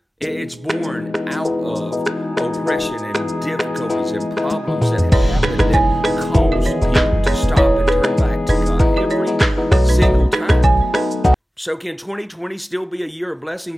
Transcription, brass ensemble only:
0.22 E2 B2 D#4 G#4
4.82 D#4
5.12 G#3 B3 G#4
9.71 A3 B3

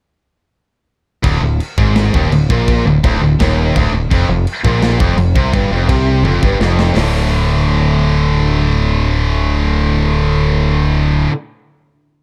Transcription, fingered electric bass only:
1.24 D1
1.41 D1
1.78 G#1
2.14 D#1
2.31 D1
2.50 A#1
2.85 D1
3.04 D1
3.21 D1
3.40 D#1
3.76 D1
3.92 D1
4.11 F1
4.29 F1
4.65 A#1
5.00 F1
5.17 F1
5.35 C2
5.53 G1
5.71 F1
5.89 C2
6.23 F1
6.43 G1
6.60 F1
6.96 D1

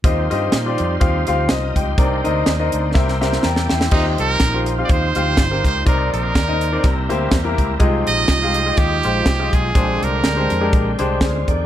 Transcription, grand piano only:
0.04 D#3 C4 F4 G4 D#5
0.30 C4 F4 G4 D#5
0.66 C4 F4 G4 D5
1.00 C4 F4 G4 F5
1.27 C4 F4 G4 F5
1.49 C5 D#5
1.76 D#5 G5
1.98 C3 C4 D#4 A#4 D5
2.24 C4 D#4 A#4 D#5
2.59 C4 D#4 A#4 D#5
2.94 C3 C4 G4 A#4 E5
3.21 C4 G4 A#4 E5
3.43 G5 A#5
3.70 E5 G5
3.91 D#3 C4 F4 G4 D#5
4.54 C4 F4 G4 A#4
4.78 C4 F4 G4 F5
5.16 C4 F4 G4 F5
5.51 C4 F4 G4 A#4
5.85 C3 C4 D#4 A#4 D5
6.48 C4 D#4 A#4 D#5
6.72 C4 D#4 A#4 D5
6.83 C3
7.09 A#3 E4 G4 C5
7.44 A#3 E4 G4 A#4
7.79 C3 G#3 F4 G4 D#5
8.42 G#3 F4 G4 F5
8.66 G#3 F4 G4 D#5
9.04 G#3 F4 G4 C5
9.39 G#3 F4 G4 D#5
9.74 A#2 G#3 D4 G4 C5
10.36 G#3 D4 G4 C5
10.61 G#3 D4 G4 A#4
10.99 G#3 D4 G4 C5
11.22 G#4
11.48 A#4 D5

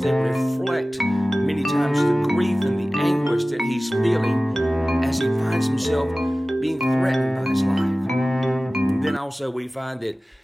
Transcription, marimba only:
0.03 A4
0.35 C4
0.67 G4
1.00 A#3
1.32 G4
1.65 D4
1.98 F4
2.29 A#3
2.62 G4
2.94 D4
3.27 F4
3.60 A#3
3.92 G4
4.24 C4
4.56 G4
4.88 C4
5.21 G4
5.53 C4
5.85 A4
6.17 C4
6.49 G4
6.81 C4
7.14 G4
7.46 C4
7.78 E4
8.10 B3
8.43 G4
8.75 C4
9.07 E4

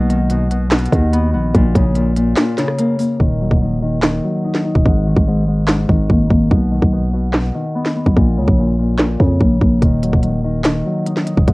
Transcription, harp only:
Already playing: B2 D#4
0.09 D#3
0.31 B2
0.51 B2
0.72 B2
0.92 D#3
1.13 B3
1.34 B3
1.54 A#2
1.75 C#3
1.96 A#2
2.17 A#2
2.37 A#2
2.58 C#3
2.79 A#3
2.99 A#3
3.20 D#3
3.40 F#3
3.61 D#3
3.82 D#3
4.03 D#3
4.23 F#3
4.44 D#4
4.64 D#4
4.85 G#2
5.06 D#3
5.27 G#2
5.48 G#2
5.68 G#2
5.89 D#3
6.10 A#3
6.31 A#3
6.51 B2
6.71 D#3
6.93 B2
7.13 B2
7.34 B2
7.54 D#3
7.75 B3
7.96 B3
8.16 A#2
8.37 C#3
8.58 A#2
8.79 A#2
8.99 A#2
9.20 C#3
9.41 A#3
9.61 A#3
9.82 D#3
10.03 F#3
10.23 D#3
10.44 D#3
10.65 D#3
10.85 F#3
11.06 D#4
11.26 D#4
11.47 G#2

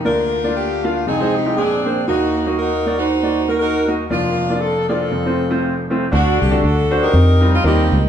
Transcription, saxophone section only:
0.06 D4 F4 A#4
0.57 G4
0.85 F4
1.07 C4 D#4 G#4
1.36 G4
1.57 C4 D4 G#4
2.08 A#3 D#4 F#4
2.59 D#4 F#4 A#4
2.98 D#4 F#4 C5
3.50 A#4
3.60 D#4 F#4 A#4
4.12 A#3 D4 F4
4.61 A4
4.89 C4 F4 A4
6.14 A3 D4 F#4
6.42 G4
6.64 D4 F#4 A4
7.03 D#4 G4 A#4
7.54 F4
7.66 A#3 D#4 G4

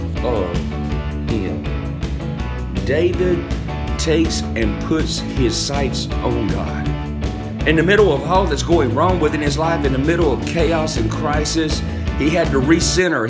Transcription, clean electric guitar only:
0.15 A3 D4 F#4
0.72 A3 D4 F#4
1.28 A3 D4 F#4
1.65 E3 A3 C#4
2.20 E3 A3 C#4
2.76 F#3 B3 D4
3.12 E3 A3 C#4
3.68 A3 D4 F#4
4.24 A3 D4 F#4
4.61 E3 A3 C#4
5.17 E3 A3 C#4
5.73 E3 A3 C#4
6.11 A3 D4 F#4
6.67 A3 D4 F#4
7.22 A3 D4 F#4
7.59 E3 A3 C#4
8.16 E3 A3 C#4
8.70 F#3 B3 D4
9.09 E3 A3 C#4
9.64 A3 D4 F#4
10.20 A3 D4 F#4
10.58 E3 A3 C#4
11.13 E3 A3 C#4
11.69 E3 A3 C#4
12.06 F#3 A3 D4
12.62 F#3 A3 D4

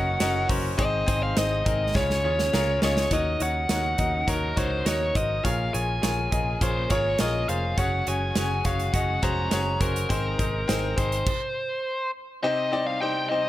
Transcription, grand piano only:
Already playing: C#4 F#4 A#4 C#5 D#5
0.20 C#4 F#4 A#4 D#5
0.49 C#4 F#4 A#4 C5
0.78 G#2 C4 D#4 G#4 C5
1.06 C4 D#4 G#4 C5
1.36 C4 D#4 G#4 C5
1.65 C4 D#4 G#4 A#4
1.95 C#3 C#4 F4 G#4 C#5
2.24 C#4 F4 G#4 C#5
2.53 C#4 F4 G#4 A#4
2.82 C#4 F4 G#4 D#5
3.12 D#3 D#4 F#4 A#4 C#5
3.40 D#4 F#4 A#4 C#5
3.69 D#4 F#4 A#4 C#5
3.98 D#4 F#4 A#4 D#5
4.27 D#4 F#4 A#4 C#5
4.56 D#4 F#4 A#4 C#5
4.85 D#4 F#4 A#4 D#5
5.15 D#4 F#4 A#4 C5
5.43 A#2 F4 G#4 A#4 C#5
5.73 F4 G#4 A#4 C#5
6.02 F4 G#4 A#4 C#5
6.31 F4 G#4 A#4 D#5
6.61 F4 G#4 A#4 C#5
6.90 F4 G#4 A#4 C#5
7.19 F4 G#4 A#4 C#5
7.48 F4 G#4 A#4 C5
7.78 C#4 F#4 G#4 C#5
8.06 C#4 F#4 G#4 C#5
8.36 C#4 F#4 G#4 C#5
8.65 C#4 F#4 G#4 C#5
8.94 C#4 F#4 G#4 D#5
9.23 C#4 F#4 G#4 C5
9.51 C#4 F#4 G#4 C#5
9.81 C#4 F#4 G#4 C5
10.09 G#2 C4 D#4 G#4 C5
10.38 C4 D#4 G#4 C5
10.68 C4 D#4 G#4 C5
10.96 C4 D#4 G#4 A#4
12.43 C3 C4 D#4 G4 C5
12.72 C4 D#4 G4 D5
13.01 C4 D#4 G4 C5
13.31 C4 D#4 G4 C5

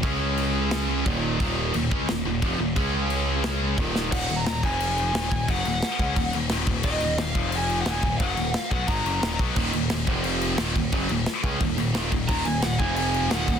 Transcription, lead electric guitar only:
4.12 F#5
4.36 A#5
4.46 A#5
4.64 G#5
5.50 F#5
5.66 F#5
6.85 D#5
7.18 F5
7.49 F5
7.56 G#5
7.81 F#5
7.90 G#5
8.17 F#5
8.57 F5
8.70 F#5
8.87 A#5
12.28 A#5
12.44 G#5
12.63 F#5
12.78 G#5
12.96 G#5
13.31 F#5

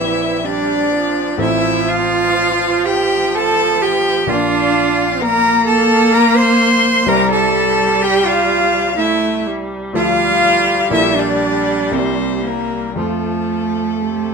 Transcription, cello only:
Already playing: E4
0.45 D4
1.40 E4
1.89 F4
2.87 G4
3.35 A4
3.82 G4
4.29 F4
5.21 A#4
5.68 A4
6.14 A#4
6.37 C5
7.09 A#4
7.31 A4
8.03 G4
8.25 F4
8.97 E4
9.95 F4
10.92 E4
11.17 D4
11.93 C4
12.43 A#3
12.95 A3

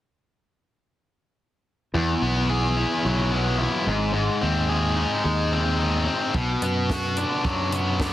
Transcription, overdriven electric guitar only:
1.94 E2
2.22 B3
2.50 G#4
2.77 E4
3.05 F#3
3.32 B3
3.58 E4
3.85 G#2
4.13 G#2
4.41 C4
4.69 G#4
4.96 D#4
5.24 G#3
5.52 C4
5.79 D#4
6.07 C4
6.35 B2
6.62 B3
6.90 F#4
7.17 D4
7.46 F#3
7.73 B3
8.00 D4

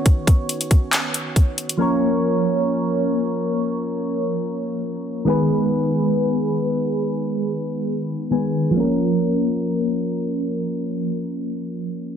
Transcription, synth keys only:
Already playing: D#3 B3 C#4 F#4 C#5
1.77 F3 A#3 C#4 A#4
1.82 C#5
5.25 D#3 G#3 B3 G#4
5.29 B4
8.31 D#3 G#3 B3 G#4 B4 G#5
8.71 F3 A#3
8.77 C#4 A#4

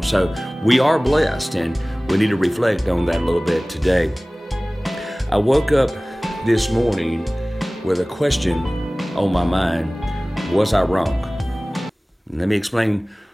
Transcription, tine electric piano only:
Already playing: E4
0.01 C3 E3 G3 B3
0.35 C3 E3 G3 A#3
0.45 B3
8.28 D3 F3 A3 B3
8.63 D3 F3 A3 B3
9.31 D3 F3 G#3 A#3
9.41 B3
10.37 B3
10.70 D4
10.91 E4
11.05 C3 E3 G3 B3
11.39 C3 E3 G3 A#3
11.48 B3

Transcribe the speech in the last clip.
So we are blessed, and we need to reflect on that a little bit today. I woke up this morning with a question on my mind Was I wrong? Let me explain